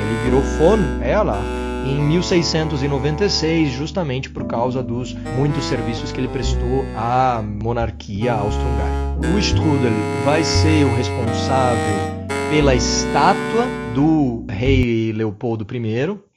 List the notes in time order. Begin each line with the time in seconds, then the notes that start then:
Already playing: G#1 D3 G3 A3 B3 D4 E4 F#4
0.24 B1 G3 A3 B3 D4 E4
0.28 B2
1.33 B2
1.99 A2
2.30 D2
4.37 G1 G3 A3 B3 E4 D5
5.25 D#3
5.49 E3
5.74 D#3
5.98 D3
6.27 C3
6.43 B1
6.53 B2
7.81 D2
8.15 C2
8.21 C#3
8.48 C#2
9.16 E3 B3 C#4 G#4
9.21 B2 D#4
9.52 G2
9.61 C#3
10.54 F#2
11.21 F#3 G#3 A#3 C#4
11.26 D#3 E5
12.30 C#3
12.54 F#3 A3
12.60 B1 B3 D4
12.66 D3 F#4
14.65 F#1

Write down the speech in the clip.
Ele virou von Erlach em 1696, justamente por causa dos muitos serviços que ele prestou à monarquia austro-hungárica. O Strudel vai ser o responsável pela estátua do rei Leopoldo I,